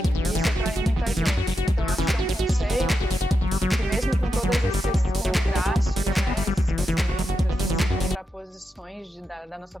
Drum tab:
HH |x-oxx-oxx-oxx-ox|x-oxx-oxx-oxx-ox|x-oxx-oxx-oxx-ox|x-oxx-oxx-oxx-ox|
CP |----x-------x---|----x-------x---|----x-------x---|----x-------x---|
BD |o---o---o---o---|o---o---o---o---|o---o---o---o---|o---o---o---o---|

HH |x-oxx-oxx-oxx-ox|
CP |----x-------x---|
BD |o---o---o---o---|